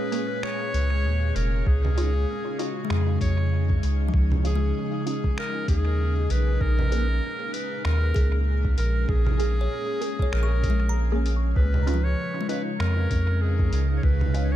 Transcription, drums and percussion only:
0.12 closed hi-hat medium
0.43 finger snap medium
0.74 closed hi-hat medium
1.36 closed hi-hat soft
1.67 kick loud
1.85 low conga medium
1.98 closed hi-hat medium
2.59 closed hi-hat medium
2.90 finger snap medium
3.21 kick loud
3.21 closed hi-hat medium
3.70 kick loud
3.83 closed hi-hat medium
4.14 kick loud
4.32 low conga medium
4.45 closed hi-hat medium
5.07 closed hi-hat medium
5.24 kick loud
5.38 finger snap loud
5.68 kick loud
5.68 closed hi-hat medium
6.30 closed hi-hat medium
6.61 kick loud
6.79 low conga medium
6.92 closed hi-hat medium
7.54 closed hi-hat medium
7.85 finger snap loud
8.16 kick loud
8.16 closed hi-hat medium
8.65 kick loud
8.78 closed hi-hat medium
9.09 kick loud
9.26 low conga medium
9.40 closed hi-hat soft
10.02 closed hi-hat soft
10.19 kick loud
10.33 finger snap medium
10.64 kick loud
10.64 closed hi-hat soft
11.26 closed hi-hat soft
11.56 kick loud
11.74 low conga medium
11.87 closed hi-hat soft
12.49 closed hi-hat soft
12.80 finger snap medium
13.11 kick loud
13.11 closed hi-hat soft
13.59 kick loud
13.73 closed hi-hat medium
14.03 kick loud
14.21 low conga medium
14.35 closed hi-hat soft

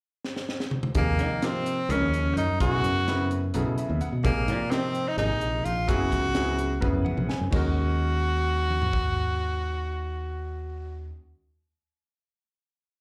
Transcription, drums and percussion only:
0.25 snare medium
0.36 snare medium
0.49 snare medium
0.60 snare medium
0.71 mid tom medium
0.83 mid tom medium
0.95 kick medium
0.95 closed hi-hat medium
1.19 closed hi-hat medium
1.42 snare medium
1.42 closed hi-hat medium
1.66 closed hi-hat medium
1.90 closed hi-hat medium
2.14 closed hi-hat medium
2.37 closed hi-hat medium
2.60 kick medium
2.60 closed hi-hat medium
2.84 closed hi-hat medium
3.08 snare medium
3.08 closed hi-hat medium
3.31 closed hi-hat medium
3.54 closed hi-hat medium
3.78 closed hi-hat soft
4.01 closed hi-hat soft
4.25 kick medium
4.25 closed hi-hat medium
4.48 closed hi-hat medium
4.72 snare loud
4.72 closed hi-hat medium
4.95 closed hi-hat medium
5.18 closed hi-hat medium
5.41 closed hi-hat soft
5.65 closed hi-hat medium
5.89 kick loud
5.89 closed hi-hat medium
6.12 kick medium
6.12 snare soft
6.12 closed hi-hat medium
6.35 snare loud
6.35 closed hi-hat medium
6.59 closed hi-hat medium
6.82 kick medium
7.06 mid tom medium
7.18 mid tom medium
7.29 snare medium
7.53 kick loud
7.53 crash medium
8.71 mid tom soft
8.82 floor tom medium
8.93 kick medium

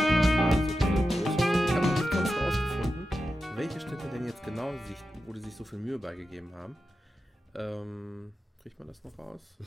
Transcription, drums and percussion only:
0.09 high conga medium
0.23 kick medium
0.23 closed hi-hat medium
0.23 high conga medium
0.23 shekere medium
0.51 kick medium
0.51 closed hi-hat soft
0.51 high conga medium
0.51 low conga medium
0.51 shekere soft
0.68 closed hi-hat soft
0.80 kick medium
0.80 closed hi-hat medium
0.80 shekere medium
0.96 kick medium
0.96 closed hi-hat soft
0.96 low conga medium
1.10 snare medium
1.10 closed hi-hat medium
1.10 shekere soft
1.25 closed hi-hat soft
1.38 closed hi-hat medium
1.38 shekere medium
1.54 closed hi-hat soft
1.54 high conga medium
1.67 closed hi-hat soft
1.67 low conga medium
1.67 shekere soft
1.82 snare medium
1.82 closed hi-hat soft
1.82 high conga medium
1.96 closed hi-hat medium
1.96 shekere medium
2.12 snare soft
2.12 closed hi-hat soft
2.25 snare medium
2.25 closed hi-hat soft
2.25 high conga medium
2.25 shekere soft
2.54 kick medium
2.54 closed hi-hat medium
2.54 high conga medium
2.54 shekere medium
2.70 closed hi-hat soft
2.83 kick medium
2.83 closed hi-hat soft
2.83 high conga medium
2.83 low conga medium
2.83 shekere soft
3.12 kick medium
3.12 closed hi-hat medium
3.12 shekere medium
3.28 kick medium
3.41 closed hi-hat soft
3.41 shekere soft
3.70 closed hi-hat medium
3.70 high conga soft
3.70 shekere medium
3.87 high conga medium
3.99 closed hi-hat soft
3.99 low conga medium
3.99 shekere soft
4.17 high conga medium
4.28 closed hi-hat medium
4.28 shekere medium
4.43 closed hi-hat soft
4.56 closed hi-hat medium
4.56 high conga medium
4.56 shekere soft
4.86 kick medium
4.86 closed hi-hat medium
4.86 high conga medium
4.86 shekere medium
5.14 kick medium
5.14 closed hi-hat soft
5.14 high conga medium
5.14 low conga medium
5.14 shekere soft
5.30 closed hi-hat soft
5.43 kick medium
5.43 closed hi-hat medium
5.43 high conga soft
5.43 shekere medium
5.58 kick medium
5.58 closed hi-hat soft
5.58 low conga medium
5.72 closed hi-hat soft
5.72 shekere soft
5.88 closed hi-hat soft
6.02 closed hi-hat medium
6.02 high conga soft
6.02 shekere medium
6.17 kick medium
6.17 closed hi-hat soft
6.17 high conga medium
6.31 closed hi-hat soft
6.31 low conga medium
6.31 shekere soft
6.46 closed hi-hat soft
6.46 high conga medium
6.60 closed hi-hat medium
6.60 shekere medium
6.75 closed hi-hat soft
6.88 closed hi-hat soft
6.88 high conga medium
6.88 shekere soft
7.17 kick medium
7.17 closed hi-hat medium
7.17 high conga medium
7.17 shekere medium
7.32 closed hi-hat soft
7.46 kick medium
7.46 closed hi-hat soft
7.46 high conga medium
7.46 low conga medium
7.46 shekere soft

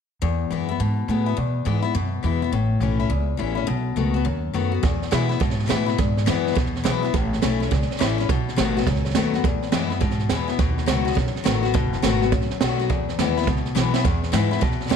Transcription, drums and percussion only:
4.83 kick loud
4.83 snare soft
5.02 snare soft
5.12 snare loud
5.12 hi-hat pedal medium
5.31 snare soft
5.41 kick loud
5.41 snare soft
5.50 snare soft
5.59 snare soft
5.65 snare soft
5.70 snare loud
5.70 hi-hat pedal medium
5.88 snare soft
5.98 kick loud
5.98 snare soft
6.17 snare soft
6.27 snare loud
6.27 hi-hat pedal medium
6.46 snare soft
6.51 snare soft
6.57 kick loud
6.57 snare soft
6.66 snare soft
6.75 snare soft
6.85 snare loud
6.85 hi-hat pedal medium
7.04 snare soft
7.14 kick loud
7.14 snare soft
7.33 snare soft
7.42 snare loud
7.42 hi-hat pedal medium
7.62 snare soft
7.72 kick loud
7.72 snare soft
7.82 snare soft
7.91 snare soft
7.96 snare soft
8.01 snare loud
8.01 hi-hat pedal medium
8.19 snare soft
8.29 kick loud
8.29 snare soft
8.48 snare soft
8.58 snare loud
8.58 hi-hat pedal medium
8.77 snare soft
8.82 snare soft
8.86 kick loud
8.86 snare soft
8.95 snare soft
9.05 snare soft
9.10 snare soft
9.15 snare loud
9.15 hi-hat pedal medium
9.34 snare soft
9.44 kick loud
9.44 snare soft
9.62 snare soft
9.72 snare loud
9.72 hi-hat pedal medium
9.90 snare soft
10.01 kick loud
10.01 snare soft
10.10 snare soft
10.19 snare soft
10.29 snare loud
10.29 hi-hat pedal medium
10.48 snare soft
10.59 kick loud
10.59 snare soft
10.78 snare soft
10.87 snare loud
10.87 hi-hat pedal medium
11.07 snare soft
11.12 snare soft
11.17 kick loud
11.17 snare soft
11.27 snare soft
11.36 snare soft
11.46 snare loud
11.46 hi-hat pedal medium
11.64 snare soft
11.74 kick loud
11.74 snare soft
11.93 snare soft
12.03 snare loud
12.03 hi-hat pedal medium
12.22 snare soft
12.32 kick loud
12.32 snare soft
12.41 snare soft
12.50 snare soft
12.61 snare loud
12.61 hi-hat pedal medium
12.80 snare soft
12.90 kick loud
12.90 snare soft
13.09 snare soft
13.19 snare loud
13.19 hi-hat pedal medium
13.37 snare soft
13.42 snare soft
13.47 kick loud
13.47 snare soft
13.57 snare soft
13.65 snare soft
13.76 snare medium
13.76 hi-hat pedal medium
13.94 snare medium
14.04 kick loud
14.04 snare soft
14.23 snare soft
14.33 snare loud
14.33 hi-hat pedal medium
14.52 snare soft
14.57 snare soft
14.62 kick loud
14.62 snare soft
14.71 snare soft
14.80 snare soft
14.86 snare soft
14.91 snare loud
14.91 hi-hat pedal medium

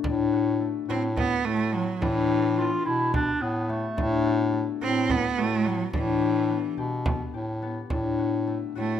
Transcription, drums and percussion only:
0.04 frame drum medium
0.89 frame drum soft
1.17 frame drum medium
2.02 frame drum medium
2.86 frame drum soft
3.14 frame drum medium
3.70 frame drum soft
3.98 frame drum medium
4.81 frame drum soft
5.10 frame drum medium
5.65 frame drum soft
5.93 frame drum medium
6.21 frame drum soft
6.77 frame drum soft
7.06 frame drum medium
7.90 frame drum soft
8.76 frame drum soft

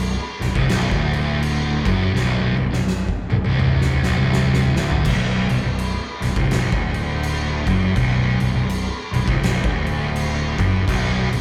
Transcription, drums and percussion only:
0.42 snare soft
0.42 crash medium
0.55 kick loud
0.69 snare loud
0.69 crash medium
0.91 kick loud
1.13 crash medium
1.42 crash medium
1.85 kick loud
1.85 crash medium
2.16 snare medium
2.37 high tom medium
2.57 high tom medium
2.73 snare medium
2.88 snare medium
3.09 kick medium
3.30 mid tom medium
3.45 mid tom medium
3.59 mid tom medium
3.82 snare medium
4.03 snare medium
4.18 mid tom medium
4.33 snare loud
4.54 snare medium
4.76 snare loud
4.90 floor tom loud
5.05 kick loud
5.05 crash loud
5.05 crash medium
5.49 crash medium
5.79 crash medium
6.22 snare soft
6.22 crash medium
6.36 kick loud
6.51 snare loud
6.51 crash medium
6.72 kick loud
6.94 crash medium
7.23 crash medium
7.67 kick medium
7.67 crash medium
7.96 kick loud
7.96 crash medium
8.40 crash medium
8.69 crash medium
9.14 crash medium
9.28 kick loud
9.43 snare loud
9.43 crash medium
9.64 kick loud
9.86 crash medium
10.16 crash medium
10.58 kick loud
10.58 crash medium
10.88 kick loud
10.88 crash medium
11.33 crash medium

